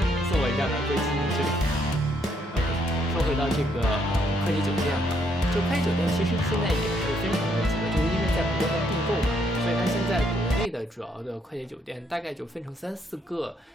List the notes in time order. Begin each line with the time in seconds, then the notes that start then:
Already playing: C#4 C#5
0.02 F2 F3 A#4, kick
0.17 C5
0.33 G2 G3 C#5, kick, crash
0.66 D2 D3 A#4
0.81 G4
0.97 G#4, snare, crash
1.29 F2 F3, snare
1.45 snare
1.60 D1 D2 D3 A3 E4 F4, kick, crash
1.92 D1 D2, ride
2.24 snare, ride
2.56 E1 E2, kick, ride
2.73 snare
2.88 ride
3.20 C2 C3, kick, ride
3.51 D1 D2, snare, ride
3.82 G1 G2, kick, ride
4.14 D4, kick, ride
4.46 ride
4.78 F1 F2, snare, ride
5.11 ride
5.42 F1 F2, kick, ride
5.75 ride
6.07 snare
6.22 high tom
6.38 D1 D2, mid tom
6.54 floor tom
6.69 A1 A2 E3 A3 E4 A4 E5, kick, crash
7.01 A1 C#4 C#5, crash
7.29 C#4 D4 C#5 D5
7.33 A1, snare, crash
7.63 A1 E4 E5, kick, crash
7.92 D2 E4 E5
7.97 kick, crash
8.28 A2 E3 A3, kick, crash
8.60 D2 A2 E3 A3, snare, crash
8.92 A2 E3 A3, crash
9.23 A#1 A#2 F3 A#3 F4 A#4 D5, kick, crash
9.55 A#1 D4 D5, crash
9.86 A#1, snare, crash
10.18 F4 F5, kick, crash
10.50 A#1 F4 F5, kick, crash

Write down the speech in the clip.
送我一辆兰博基尼之类的。好呀，OK，说回到这个呃快捷酒店哈，就快捷酒店其实现在也是分成了几个，就是因为在不断的并购嘛，所以它现在国内的主要的快捷酒店大概就分成三四个